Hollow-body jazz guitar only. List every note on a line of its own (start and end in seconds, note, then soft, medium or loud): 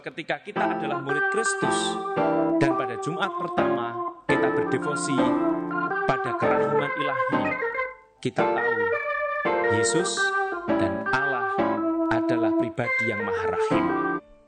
0.56 0.88 F3 soft
0.56 0.88 A3 soft
0.56 0.88 E4 soft
0.56 0.88 G4 soft
1.62 1.94 F3 medium
1.62 1.95 A3 medium
1.62 1.95 E4 soft
1.62 1.95 G4 medium
2.16 2.48 E3 medium
2.16 2.48 A#3 medium
2.16 2.49 D4 medium
2.16 2.48 G4 medium
3.57 3.73 A2 medium
3.57 3.74 G3 medium
3.57 3.74 C#4 medium
3.57 3.74 F4 medium
4.29 5.11 D3 medium
4.29 5.11 F3 medium
4.29 5.11 C4 soft
4.29 5.11 E4 medium
5.18 5.85 D3 medium
5.18 5.85 F3 medium
5.18 5.86 C4 medium
5.18 5.86 E4 medium
6.42 6.74 A2 medium
6.42 6.74 G3 medium
6.42 6.75 C4 medium
6.42 6.75 D#4 medium
7.32 7.47 D3 medium
7.32 7.47 F#3 medium
7.32 7.48 C4 medium
7.32 7.48 D#4 medium
8.39 8.54 G3 medium
8.39 8.54 A#3 medium
8.39 8.54 F4 medium
8.39 8.55 A4 medium
9.45 10.12 G3 soft
9.45 10.12 A#3 medium
9.45 10.12 F4 medium
9.45 10.13 A4 medium
10.68 11.00 A2 soft
10.68 11.01 G3 medium
10.68 11.01 C#4 medium
10.68 11.01 E4 medium
11.58 11.74 A2 medium
11.58 11.74 G3 medium
11.58 11.74 C#4 medium
11.58 11.74 E4 medium
13.71 14.20 D3 medium
13.71 14.20 F3 medium
13.71 14.20 C4 medium
13.71 14.20 E4 medium